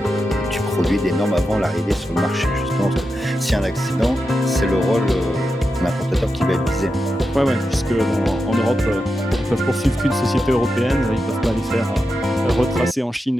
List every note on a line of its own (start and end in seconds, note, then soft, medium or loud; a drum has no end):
0.00 0.04 G#3 medium
0.00 2.40 G#3 medium
0.00 0.23 G#3 medium
0.00 2.40 C4 medium
0.00 0.04 G4 medium
0.00 2.40 G4 medium
0.00 0.05 A#4 medium
0.00 0.05 C5 medium
0.04 0.25 G#2 medium
0.04 0.20 C4 medium
0.04 0.23 G4 medium
0.04 0.18 G4 medium
0.04 0.24 A#4 medium
0.04 0.17 A#4 medium
0.04 0.24 C5 medium
0.04 open hi-hat medium
0.04 shaker soft
0.18 muted clean electric guitar stroke soft
0.18 closed hi-hat soft
0.18 shaker soft
0.30 0.51 G#1 loud
0.30 1.06 G#3 medium
0.30 0.50 C4 medium
0.30 1.06 G4 medium
0.30 0.44 G4 medium
0.30 1.06 A#4 medium
0.30 0.43 A#4 medium
0.30 1.06 C5 medium
0.30 kick loud
0.30 closed hi-hat medium
0.30 shaker medium
0.44 muted clean electric guitar stroke medium
0.44 closed hi-hat soft
0.44 shaker soft
0.57 0.68 G#2 loud
0.57 muted clean electric guitar stroke soft
0.57 open hi-hat medium
0.57 shaker medium
0.70 0.86 G#2 medium
0.70 0.83 C4 soft
0.70 0.84 G4 medium
0.70 0.84 A#4 medium
0.70 closed hi-hat soft
0.70 shaker soft
0.84 1.04 G#1 loud
0.84 kick loud
0.84 snare loud
0.84 shaker medium
0.97 muted clean electric guitar stroke soft
0.97 closed hi-hat soft
0.97 shaker medium
1.10 1.31 G#2 medium
1.10 1.24 C4 medium
1.10 1.23 G4 medium
1.10 1.23 A#4 medium
1.10 open hi-hat medium
1.24 1.36 C4 medium
1.24 1.36 G4 medium
1.24 1.36 A#4 medium
1.24 closed hi-hat soft
1.24 shaker soft
1.37 1.57 G#1 loud
1.37 muted clean electric guitar stroke soft
1.37 kick loud
1.37 closed hi-hat medium
1.37 shaker medium
1.50 1.62 C4 medium
1.50 1.63 G4 medium
1.50 1.64 A#4 medium
1.50 closed hi-hat soft
1.50 shaker soft
1.63 1.74 G#2 medium
1.63 1.79 C4 medium
1.63 1.76 G4 medium
1.63 1.76 A#4 medium
1.63 open hi-hat medium
1.63 shaker soft
1.77 1.87 G#2 medium
1.77 muted clean electric guitar stroke soft
1.77 closed hi-hat soft
1.77 shaker soft
1.90 2.10 G#1 loud
1.90 muted clean electric guitar stroke soft
1.90 kick medium
1.90 snare loud
1.90 shaker medium
2.03 muted clean electric guitar stroke soft
2.03 closed hi-hat soft
2.03 shaker medium
2.16 2.37 G#2 loud
2.16 2.35 G#3 medium
2.16 2.36 C4 medium
2.16 2.35 G4 medium
2.16 2.29 G4 medium
2.16 2.35 A#4 medium
2.16 2.28 A#4 medium
2.16 2.36 D#5 medium
2.16 open hi-hat medium
2.16 shaker medium
2.29 muted clean electric guitar stroke soft
2.29 closed hi-hat soft
2.29 shaker soft
2.42 2.63 C2 loud
2.42 3.18 C3 medium
2.42 6.63 C3 medium
2.42 3.18 A#3 medium
2.42 6.63 A#3 medium
2.42 2.62 C4 medium
2.42 2.50 D#4 medium
2.42 2.56 E4 loud
2.42 6.63 E4 medium
2.42 2.54 A#4 loud
2.42 3.19 C5 medium
2.42 kick loud
2.42 closed hi-hat medium
2.42 shaker medium
2.50 3.22 E4 medium
2.56 muted clean electric guitar stroke soft
2.56 closed hi-hat soft
2.56 shaker soft
2.69 2.80 C3 loud
2.69 2.83 C4 medium
2.69 2.82 E4 medium
2.69 2.82 C5 medium
2.69 open hi-hat medium
2.69 shaker medium
2.82 2.93 C3 medium
2.82 2.99 C4 soft
2.82 2.98 E4 medium
2.82 2.98 A#4 medium
2.82 closed hi-hat soft
2.82 shaker medium
2.96 3.16 C2 medium
2.96 kick medium
2.96 snare loud
2.96 shaker medium
3.09 muted clean electric guitar stroke soft
3.09 closed hi-hat soft
3.09 shaker soft
3.21 3.43 C3 medium
3.21 3.41 C4 medium
3.21 3.36 E4 medium
3.21 3.36 C5 medium
3.21 open hi-hat medium
3.36 muted clean electric guitar stroke soft
3.36 closed hi-hat soft
3.36 shaker medium
3.49 3.69 C2 loud
3.49 kick loud
3.49 closed hi-hat medium
3.49 shaker medium
3.62 muted clean electric guitar stroke soft
3.62 closed hi-hat soft
3.62 shaker soft
3.75 3.86 C3 medium
3.75 3.95 C4 medium
3.75 3.89 E4 medium
3.75 3.88 A#4 medium
3.75 open hi-hat medium
3.75 shaker medium
3.89 3.99 C3 medium
3.89 muted clean electric guitar stroke soft
3.89 closed hi-hat soft
3.89 shaker soft
4.02 4.22 C2 loud
4.02 muted clean electric guitar stroke soft
4.02 kick loud
4.02 snare loud
4.02 shaker medium
4.15 4.27 C4 medium
4.15 4.28 E4 medium
4.15 4.29 A#4 medium
4.15 closed hi-hat soft
4.15 shaker soft
4.28 4.47 C3 medium
4.28 4.49 C3 medium
4.28 4.47 A#3 medium
4.28 4.44 C4 medium
4.28 4.48 E4 medium
4.28 4.42 E4 medium
4.28 4.40 A#4 medium
4.28 4.48 C5 medium
4.28 open hi-hat medium
4.28 shaker medium
4.42 muted clean electric guitar stroke medium
4.42 closed hi-hat soft
4.42 shaker soft
4.54 4.75 C2 loud
4.54 5.30 C3 medium
4.54 5.30 A#3 medium
4.54 4.74 C4 medium
4.54 4.68 E4 medium
4.54 5.30 E4 medium
4.54 4.67 A#4 medium
4.54 4.62 B4 medium
4.54 kick loud
4.54 closed hi-hat medium
4.54 shaker medium
4.62 5.33 C5 medium
4.68 muted clean electric guitar stroke soft
4.68 closed hi-hat soft
4.68 shaker soft
4.81 4.92 C3 medium
4.81 muted clean electric guitar stroke soft
4.81 open hi-hat medium
4.81 shaker medium
4.94 5.05 C3 medium
4.94 5.06 C4 soft
4.94 5.07 E4 medium
4.94 5.07 A#4 medium
4.94 closed hi-hat soft
4.94 shaker soft
5.07 5.28 C2 medium
5.07 muted clean electric guitar stroke soft
5.07 kick loud
5.07 snare loud
5.07 shaker medium
5.20 muted clean electric guitar stroke soft
5.20 closed hi-hat soft
5.20 shaker soft
5.34 5.55 C3 medium
5.34 5.46 C4 medium
5.34 5.46 E4 medium
5.34 5.45 A#4 medium
5.34 open hi-hat medium
5.46 5.60 C4 soft
5.46 5.60 E4 soft
5.46 5.60 A#4 medium
5.46 closed hi-hat soft
5.46 shaker medium
5.61 5.81 C2 loud
5.61 muted clean electric guitar stroke soft
5.61 kick loud
5.61 closed hi-hat medium
5.61 shaker medium
5.74 5.86 C4 medium
5.74 5.87 E4 medium
5.74 5.88 A#4 medium
5.74 closed hi-hat soft
5.74 shaker soft
5.87 5.98 C3 medium
5.87 6.02 C4 medium
5.87 6.00 E4 medium
5.87 5.99 A#4 medium
5.87 open hi-hat medium
5.87 shaker medium
6.00 6.11 C3 medium
6.00 muted clean electric guitar stroke soft
6.00 closed hi-hat soft
6.00 shaker soft
6.13 6.34 C2 medium
6.13 muted clean electric guitar stroke soft
6.13 kick medium
6.13 snare medium
6.13 shaker medium
6.26 muted clean electric guitar stroke soft
6.26 shaker medium
6.39 6.59 C3 medium
6.39 6.61 C3 medium
6.39 6.59 A#3 medium
6.39 6.59 C4 medium
6.39 6.52 E4 medium
6.39 6.59 E4 medium
6.39 6.51 A#4 medium
6.39 6.60 C5 medium
6.39 mid tom medium
6.39 shaker soft
6.52 muted clean electric guitar stroke soft
6.52 floor tom medium
6.52 shaker soft
6.66 6.87 G1 medium
6.66 8.50 E3 medium
6.66 8.50 A#3 medium
6.66 7.41 C4 medium
6.66 12.72 C4 medium
6.66 6.85 E4 medium
6.66 7.42 E4 medium
6.66 6.79 A#4 medium
6.66 7.42 A#4 medium
6.66 6.78 C5 medium
6.66 kick loud
6.66 closed hi-hat medium
6.66 shaker medium
6.79 muted clean electric guitar stroke soft
6.79 closed hi-hat soft
6.79 shaker soft
6.92 7.13 G2 medium
6.92 muted clean electric guitar stroke soft
6.92 open hi-hat medium
7.05 7.18 E4 soft
7.05 7.18 A#4 soft
7.05 7.20 D5 soft
7.05 closed hi-hat soft
7.05 shaker medium
7.19 7.40 G1 medium
7.19 muted clean electric guitar stroke soft
7.19 kick loud
7.19 snare loud
7.19 shaker medium
7.33 muted clean electric guitar stroke medium
7.33 closed hi-hat soft
7.33 shaker soft
7.45 7.66 G2 medium
7.45 7.65 E4 medium
7.45 7.59 A#4 medium
7.45 7.58 C5 medium
7.45 open hi-hat medium
7.45 shaker soft
7.59 muted clean electric guitar stroke soft
7.59 closed hi-hat soft
7.59 shaker medium
7.72 7.93 G1 loud
7.72 muted clean electric guitar stroke soft
7.72 kick loud
7.72 closed hi-hat medium
7.72 shaker medium
7.85 7.98 E4 medium
7.85 7.99 A#4 medium
7.85 7.99 C5 medium
7.85 closed hi-hat soft
7.85 shaker soft
7.99 8.09 G2 medium
7.99 8.52 C4 medium
7.99 8.52 E4 medium
7.99 8.53 A#4 medium
7.99 muted clean electric guitar stroke soft
7.99 open hi-hat medium
7.99 shaker medium
8.12 8.23 G2 medium
8.12 muted clean electric guitar stroke soft
8.12 closed hi-hat soft
8.12 shaker medium
8.26 8.46 G1 medium
8.26 kick loud
8.26 snare loud
8.26 shaker medium
8.39 muted clean electric guitar stroke soft
8.39 closed hi-hat soft
8.39 shaker medium
8.51 8.92 G2 medium
8.51 10.88 F3 medium
8.51 9.37 D4 medium
8.51 10.88 D4 medium
8.51 8.71 F4 medium
8.51 9.37 F4 medium
8.51 8.65 A4 medium
8.51 9.37 C5 loud
8.51 8.64 C5 medium
8.51 open hi-hat medium
8.51 shaker medium
8.65 muted clean electric guitar stroke soft
8.65 closed hi-hat soft
8.65 shaker soft
8.78 8.98 F4 medium
8.78 8.92 A4 medium
8.78 8.90 C5 medium
8.78 kick loud
8.78 closed hi-hat medium
8.78 shaker medium
8.91 muted clean electric guitar stroke medium
8.91 closed hi-hat soft
8.91 shaker soft
9.05 9.33 G2 loud
9.05 muted clean electric guitar stroke soft
9.05 open hi-hat medium
9.18 9.30 F4 soft
9.18 9.30 A4 medium
9.18 9.31 D5 medium
9.18 closed hi-hat soft
9.18 shaker medium
9.31 9.52 G1 medium
9.31 muted clean electric guitar stroke soft
9.31 kick loud
9.31 snare loud
9.31 shaker medium
9.44 muted clean electric guitar stroke soft
9.44 closed hi-hat soft
9.44 shaker medium
9.57 9.78 G2 medium
9.57 9.77 F4 medium
9.57 9.71 A4 medium
9.57 9.70 C5 medium
9.57 open hi-hat medium
9.57 shaker soft
9.71 muted clean electric guitar stroke soft
9.71 closed hi-hat soft
9.71 shaker soft
9.84 10.05 G1 loud
9.84 muted clean electric guitar stroke soft
9.84 kick loud
9.84 closed hi-hat medium
9.84 shaker medium
9.97 10.10 F4 medium
9.97 10.11 A4 medium
9.97 10.12 D5 medium
9.97 closed hi-hat soft
9.97 shaker soft
10.10 10.21 G2 medium
10.10 10.67 D4 medium
10.10 10.67 F4 medium
10.10 10.67 C5 loud
10.10 open hi-hat medium
10.10 shaker soft
10.24 10.34 G2 loud
10.24 muted clean electric guitar stroke soft
10.24 closed hi-hat soft
10.24 shaker soft
10.37 10.58 G1 loud
10.37 kick loud
10.37 snare loud
10.37 shaker medium
10.51 muted clean electric guitar stroke soft
10.51 closed hi-hat soft
10.51 shaker medium
10.63 10.84 G2 medium
10.63 10.83 F4 medium
10.63 10.78 A4 medium
10.63 10.76 C5 medium
10.63 open hi-hat medium
10.63 shaker soft
10.77 muted clean electric guitar stroke medium
10.77 closed hi-hat soft
10.77 shaker medium
10.89 11.18 G1 loud
10.89 12.74 A#3 medium
10.89 11.65 C4 medium
10.89 11.65 E4 medium
10.89 12.92 E4 medium
10.89 11.10 E4 medium
10.89 11.66 A#4 medium
10.89 11.03 A#4 medium
10.89 11.02 C5 loud
10.89 kick loud
10.89 closed hi-hat medium
10.89 shaker medium
11.03 muted clean electric guitar stroke soft
11.03 closed hi-hat soft
11.03 shaker soft
11.16 11.37 G2 loud
11.16 muted clean electric guitar stroke soft
11.16 open hi-hat medium
11.29 11.41 E4 soft
11.29 11.42 A#4 medium
11.29 11.43 D5 soft
11.29 closed hi-hat soft
11.29 shaker medium
11.43 11.63 G1 loud
11.43 muted clean electric guitar stroke soft
11.43 kick loud
11.43 snare loud
11.43 shaker medium
11.56 muted clean electric guitar stroke soft
11.56 closed hi-hat soft
11.56 shaker medium
11.69 11.90 G2 medium
11.69 11.89 E4 medium
11.69 11.82 A#4 medium
11.69 11.81 C5 loud
11.69 open hi-hat medium
11.69 shaker medium
11.83 muted clean electric guitar stroke soft
11.83 closed hi-hat soft
11.83 shaker medium
11.96 12.16 G1 loud
11.96 muted clean electric guitar stroke soft
11.96 kick loud
11.96 closed hi-hat medium
11.96 shaker medium
12.09 12.21 E4 medium
12.09 12.21 A#4 medium
12.09 12.22 C5 medium
12.09 closed hi-hat soft
12.09 shaker soft
12.22 12.33 G2 medium
12.22 12.74 C4 medium
12.22 12.75 E4 medium
12.22 12.76 A#4 medium
12.22 open hi-hat medium
12.22 shaker medium
12.36 12.46 G2 medium
12.36 muted clean electric guitar stroke soft
12.36 closed hi-hat soft
12.36 shaker medium
12.49 12.77 G1 medium
12.49 kick loud
12.49 snare loud
12.49 shaker medium
12.61 muted clean electric guitar stroke soft
12.61 closed hi-hat soft
12.61 shaker medium
12.74 12.92 F2 loud
12.74 12.92 F3 medium
12.74 12.92 C4 medium
12.74 12.92 E4 medium
12.74 12.92 A4 medium
12.74 12.88 A4 medium
12.74 12.92 A4 loud
12.74 12.87 C5 loud
12.74 open hi-hat medium
12.74 shaker medium
12.88 muted clean electric guitar stroke soft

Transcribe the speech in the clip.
du produit des normes avant l'arrivée sur le marché, justement, parce que s'il y a un accident, c'est le rôle c'est un importateur qui va être visé. Hein. Ouais, ouais, puisque bon, en, Europe, euh, ils peuvent poursuivre qu'une société européenne, ils peuvent pas les faire euh, retracer en Chine.